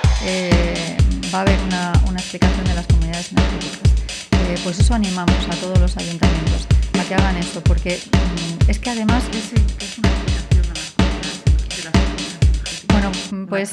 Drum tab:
CC |x---------------|----------------|----------------|----------------|
HH |xxoxxxoxxxoxxxox|xxoxxxoxxxoxxxox|xxoxxxoxxxoxxxox|xxoxxxoxxxoxxxox|
SD |----o-------o---|----o-------o---|----o-------o---|----o-----o-o---|
BD |o---o---o---o---|o---o-o-o---o---|o---o---o---o---|o---o-o-o---o---|

CC |----------------|----------------|----------------|
HH |xxoxxxoxxxoxxxox|xxoxxxoxxxoxxxox|xxoxxxoxxxoxxxox|
SD |----o-------o---|----o-------o---|----o-------o---|
BD |o---o---o---o---|o---o-o-o---o---|o---o---o---o---|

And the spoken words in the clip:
eh, va a haber una, explicación de las comunidades energéticas. Eh, pues eso animamos a todos los ayuntamientos a que hagan eso, porque mm, es que además... ¿Qué es, una explicación de las comunidades, de las comunidades energéticas? Bueno, pues...